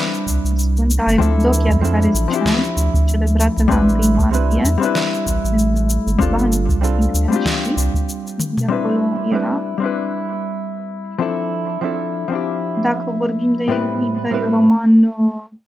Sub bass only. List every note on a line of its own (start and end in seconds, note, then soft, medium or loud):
0.27 0.39 C2 medium
0.44 0.99 C2 medium
1.06 1.16 G1 loud
1.20 1.71 D2 medium
1.69 2.08 F2 loud
2.14 2.27 A1 medium
2.77 2.89 D2 medium
2.94 3.49 D2 medium
3.57 3.67 C2 loud
3.70 4.21 A1 loud
4.19 4.58 C2 medium
4.64 4.77 E2 medium
5.26 5.39 A1 medium
5.44 5.99 A1 medium
6.07 6.16 G1 loud
6.20 6.71 G1 loud
6.69 7.08 C2 loud
7.14 7.27 D2 medium
7.77 7.89 C2 medium